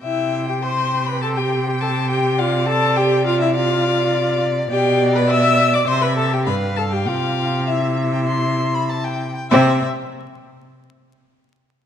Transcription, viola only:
\new Staff \with { instrumentName = "Viola" } { \time 4/4 \key c \major \tempo 4 = 101 e'8. g'16 c''8. b'16 a'16 g'8 g'16 a'8 g'8 | f'8 a'8 g'8 f'16 e'16 f'4. r8 | g'8. b'16 e''8. d''16 c''16 b'16 a'16 g'16 b'8 a'16 g'16 | f'4 e'2~ e'8 r8 |
c'8 r2. r8 | }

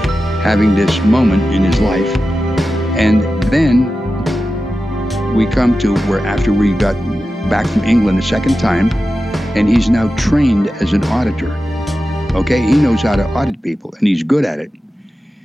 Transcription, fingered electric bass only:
\new Staff \with { instrumentName = "Fingered electric bass" } { \clef bass \time 4/4 \key g \mixolydian \tempo 4 = 71 e,4 e,8 d,8. r16 e,8 e,8 e,8 | g,,8 r16 g,,16 g,,8 g,,8 g,,8 g,,8 g,,8 g,,8 | f,,8 r16 f,,16 f,,8 f,,8 f,,8 f,,8 f,,8 f,,8 | ees,8 r16 ees,16 ees,8 ees,8 ees,8 ees,8 ees,8 ees,8 | }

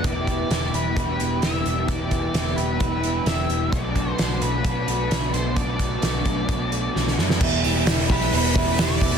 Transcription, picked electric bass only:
\new Staff \with { instrumentName = "Picked electric bass" } { \clef bass \time 4/4 \key e \minor \tempo 4 = 130 e,,4 e,,8 e,,8 e,,8 e,,8 e,,8 e,,8 | e,,4 e,,8 e,,8 e,,4 e,,8 e,,8 | b,,4 b,,8 b,,8 b,,8 b,,8 b,,8 b,,8 | b,,4 b,,8 b,,8 b,,4 b,,8 fis,8 |
e,,8 e,,8 e,,8 b,,8 e,,8 e,,8 e,,8 e,,8 | }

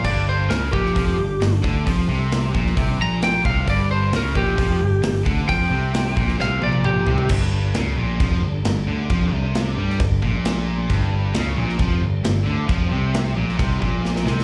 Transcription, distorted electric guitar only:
\new Staff \with { instrumentName = "Distorted electric guitar" } { \clef bass \time 4/4 \key g \minor \tempo 4 = 133 g,4 cis8 bes,8 f8 g,8 g,8 d8 | f8 c4 bes,8 c8 bes,4 c8 | g,4 cis8 bes,8 f8 g,8 g,8 d8 | f8 c4 bes,8 c8 bes,4 c8 |
g,4 cis8 bes,8 f8 g,8 g,8 d8 | f8 c4 g8 g,8 bes,4. | g,4 cis8 bes,8 f8 g,8 g,8 d8 | f8 c4 bes,8 c8 bes,4 c8 | }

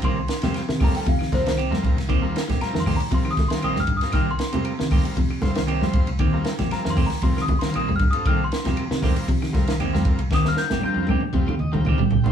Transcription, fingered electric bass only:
\new Staff \with { instrumentName = "Fingered electric bass" } { \clef bass \time 4/4 \key c \minor \tempo 4 = 117 c,8 r16 c8 c8 r16 c8 c,8. f,8 c,16 | ees,8 r16 bes,,16 r16 f,8 r16 c8 r8 bes,,8 g,8 | c,8 r16 c8 c8 r16 c8 c,8. f,8 c,16 | ees,8 r16 bes,,16 r16 f,8 r16 c8 r8 bes,,8 g,8 |
c,8 r16 c8 c8 r16 c8 c,8. f,8 c,16 | ees,8 r16 bes,,16 r16 f,8 r16 c8 ees,8 d,8 c,8 | }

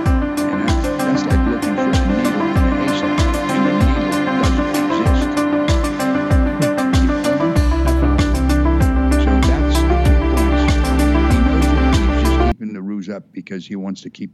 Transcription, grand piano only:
\new Staff \with { instrumentName = "Grand piano" } { \time 4/4 \key c \mixolydian \tempo 4 = 96 c'16 d'16 d'16 d'16 e'16 d'16 c'16 d'16 c'16 d'16 d'16 c'16 c'16 d'16 d'16 e'16 | c'16 d'16 d'16 d'16 e'16 d'16 c'16 d'16 c'16 d'16 d'16 c'16 c'16 d'16 d'16 e'16 | c'16 d'16 d'16 d'16 e'16 d'16 c'16 d'16 c'16 d'16 d'16 c'16 c'16 d'16 d'16 e'16 | d'16 e'16 e'16 d'16 d'16 c'16 d'16 e'16 c'16 c'16 d'16 c'16 e'16 d'16 e'16 f'16 |
d'16 e'16 e'16 d'16 d'16 c'16 d'16 e'16 c'16 c'16 d'16 c'16 e'16 d'16 e'16 f'16 | }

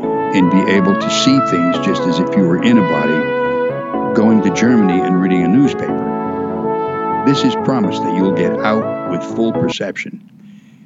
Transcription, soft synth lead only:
\new Staff \with { instrumentName = "Soft synth lead" } { \time 4/4 \key a \major \tempo 4 = 123 a'8. b'8. cis''8 e''8. e''8. cis''8 | b'4. b'2 cis''8 | b'8. a'8. gis'8 fis'8. fis'8. gis'8 | a'4. a'2 gis'8 |
a'8. b'8. cis''8 e''8. r8. b'8 | }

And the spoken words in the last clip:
and be able to see things just as if you were in a body going to Germany and reading a newspaper. This is promised that you'll get out with full perception.